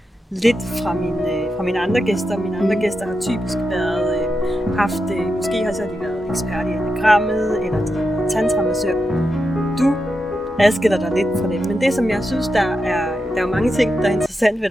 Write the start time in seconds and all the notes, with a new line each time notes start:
0.45 B1
0.71 D#4
0.94 F#4
1.18 D#5
1.42 B4
1.67 F#4
1.89 F#2
2.14 E4
2.37 F#4
2.60 E5
2.82 A#4
3.06 F#4
3.26 B1
3.49 D#4
3.73 F#4
3.96 D#5
4.20 B4
4.42 F#4
4.66 F#2
4.92 E4
5.19 F#4
5.44 E5
5.73 A#4
6.00 F#4
6.29 B1
6.53 D#4
6.79 F#4
7.04 D#5
7.27 B4
7.50 F#4
7.72 G#1
7.95 D#4
8.18 F#4
8.41 D#5
8.65 B4
8.88 F#4
9.10 E2
9.33 C#4
9.56 G#4
9.81 C#5
10.07 B4
10.31 G#4
10.58 F#2
10.85 D#4
11.11 F#4 B4
11.34 F#2
11.61 C#4
11.86 F#4 A#4
12.11 B1
12.33 D#4
12.60 F#4
12.82 D#5
13.06 B4
13.31 F#4
13.53 D#2
13.75 D#4
13.98 F#4
14.20 D#5